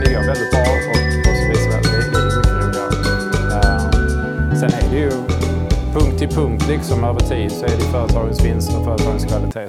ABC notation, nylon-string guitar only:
X:1
M:4/4
L:1/8
Q:"Swing 16ths" 1/4=101
K:Em
V:1 name="Nylon-string guitar"
[D,CFB] [CFB] [D,CFB] [CFB] [D,CFB] [CFB] [D,CFB] [CFB] | [G,DFB] [DFB] [G,DFB] [DFB] [D,A,B,F] [A,B,F] [D,A,B,F] [A,B,F] | [E,B,DG] [B,DG] [E,B,DG] [B,DG] [E,B,DG] [B,DG] [E,B,DG] [B,DG] | [E,B,D^G] [B,DG] [E,B,DG] [B,DG] [E,B,DG] [B,DG] [E,B,DG] [B,DG] |]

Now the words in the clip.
det gå väldigt bra och, och så vidare. Det, det är mycket roligare. Um, sen är det ju punkt till punkt liksom, över tid så är det företagens vinster och företagens kvalitet